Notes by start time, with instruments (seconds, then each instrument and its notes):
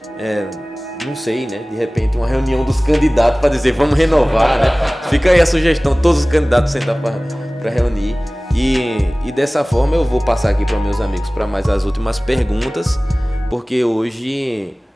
Already playing: flute section D#5
0.04 synth texture G#3 F#4 D#5, flute section E4 F#5 G#5, closed hi-hat
0.52 closed hi-hat
0.77 open hi-hat
1.01 clap, closed hi-hat
1.25 closed hi-hat
1.49 closed hi-hat
1.97 808-style bass G#1, flute section G#4 G#5 A#5, synth texture A#4 B4, kick, closed hi-hat
2.46 closed hi-hat
2.70 808-style bass G#1, kick, closed hi-hat
2.94 clap, closed hi-hat
3.19 closed hi-hat
3.43 closed hi-hat
3.91 808-style bass F#1, synth texture G#3 D#4 E4 A#4, flute section A#4 C#5, kick, closed hi-hat
4.39 closed hi-hat
4.63 808-style bass F#1, kick, closed hi-hat
4.88 clap, closed hi-hat
5.12 808-style bass F#1, kick, closed hi-hat
5.36 808-style bass F#1, kick, closed hi-hat
5.85 808-style bass C#2, synth texture F#3 B4, flute section C#4 B4 D#5, kick, closed hi-hat
6.33 closed hi-hat
6.57 808-style bass C#3, kick, closed hi-hat
6.81 clap, closed hi-hat
7.06 closed hi-hat
7.30 closed hi-hat
7.78 808-style bass E1, flute section D#4 F#5 G#5, synth texture G#4, kick, closed hi-hat
8.27 closed hi-hat
8.51 808-style bass D#1, kick, open hi-hat
8.75 clap, closed hi-hat
8.99 808-style bass E1, kick, closed hi-hat
9.71 808-style bass G#1, synth texture F#4 A#4 B4, flute section G#4 F#5 G#5 A#5, synth bell A#5, kick, closed hi-hat
10.20 closed hi-hat
10.44 808-style bass G#1, kick, closed hi-hat
10.68 clap, closed hi-hat
10.93 synth bell B5, closed hi-hat
11.17 closed hi-hat
11.41 cross-stick
11.65 808-style bass F#1, synth texture G#3 D#4 E4 A#4, flute section A#4 C#5 F#5, synth bell C#6, kick, closed hi-hat
12.14 closed hi-hat
12.38 808-style bass F#1, kick, cross-stick, closed hi-hat
12.62 clap, closed hi-hat
12.86 808-style bass F#1, synth bell D#6, kick, closed hi-hat
13.10 808-style bass F#1, kick, closed hi-hat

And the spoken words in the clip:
é, não sei, né? De repente, uma reunião dos candidatos para dizer vamos renovar, né? Fica aí a sugestão, todos os candidatos sentar para reunir. E, e dessa forma eu vou passar aqui para meus amigos para mais as últimas perguntas, porque hoje